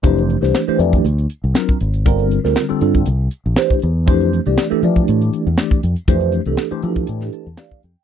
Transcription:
<<
  \new Staff \with { instrumentName = "Tine electric piano" } { \time 4/4 \key f \major \tempo 4 = 120 << { r1 | r1 | r1 | r2 r8 a''8 f''8 g''8 | } \\ { <e a d' g' c''>8. <e a d' g' c''>8 <e a d' g' c''>16 <e a d' g' d''>8 r4 <fis c' d' eis' ais'>8 eis'16 r16 | <d g c' f' bes'>8. <d g c' f' bes'>8 <d g c' f' a'>16 <d g c' f' a'>8 r4 <e a d' g' c''>8 <g' c''>16 r16 | <e a d' g' c''>8. <e a d' g' d''>8 <e a d' g' a'>16 <e a d' g' d''>4~ <e a d' g' d''>16 r16 <e a d' g' d''>8 d''16 r16 | <e a d' g' c''>8. <e a d' g' a'>8 <e a d' g' c''>16 <e a d' g' a'>4~ <e a d' g' a'>16 r16 <e a d' g' d''>8 <g' a'>16 r16 | } >> }
  \new Staff \with { instrumentName = "Fingered electric bass" } { \clef bass \time 4/4 \key f \major f,,8. c,16 r8 f,8 d,8 r16 c,16 r8 aes,,8 | g,,8. d,16 r8 g,8 c,8 r16 bes,,16 r8 e,8 | f,8. c,16 r8 f8 a,8 r16 e,16 r8 f,16 r16 | f,8. c,16 r8 f8 a,8 r16 e,16 r8 f,16 r16 | }
  \new DrumStaff \with { instrumentName = "Drums" } \drummode { \time 4/4 <hh bd>16 hh16 hh16 <hh sn>16 <hh sn>16 hh16 hh16 <hh bd>16 hh16 hh16 hh8 <hh sn>16 <hh bd>16 hh16 hh16 | <hh bd>16 hh16 hh16 <hh sn>16 <hh sn>16 hh16 hh16 <hh bd>16 hh8 hh8 <hh sn>16 bd16 hh8 | <hh bd>16 hh16 hh16 hh16 <hh sn>16 hh16 hh16 <hh bd>16 hh16 hh16 hh8 <hh sn>16 <hh bd>16 hh16 hh16 | <hh bd>16 hh16 hh16 hh16 <hh sn>16 hh16 hh16 <hh bd>16 hh16 sn16 hh8 <hh sn>16 bd16 hh8 | }
>>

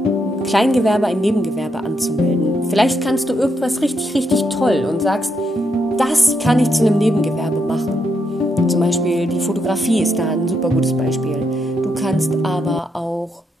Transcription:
<<
  \new Staff \with { instrumentName = "Handpan" } { \time 3/4 \key g \minor \tempo 4 = 84 d'8 g'8 bes16 g'8 bes8 r16 g'16 bes16 | c'8 f'8 c'16 g'8 c'8 r16 f'16 c'16 | d'8 g'8 d'8 g'16 bes8 g'8 d'16 | bes8 g'8 d'8 g'16 bes8 g'8 d'16 |
c'8 f'8 c'8 f'16 c'8 f'8 c'16 | c'8 g'8 c'8 g'16 c'8 g'8 d'16 | }
  \new Staff \with { instrumentName = "Handpan" } { \clef bass \time 3/4 \key g \minor g8 r2 r8 | f8 r2 r8 | g2 bes4 | ees2 g4 |
f2 a4 | c2 ees4 | }
>>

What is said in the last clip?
Kleingewerbe, ein Nebengewerbe anzumelden. Vielleicht kannst du irgendwas richtig, richtig toll und sagst, das kann ich zu einem Nebengewerbe machen. Zum Beispiel die Fotografie ist da ein super gutes Beispiel. Du kannst aber auch,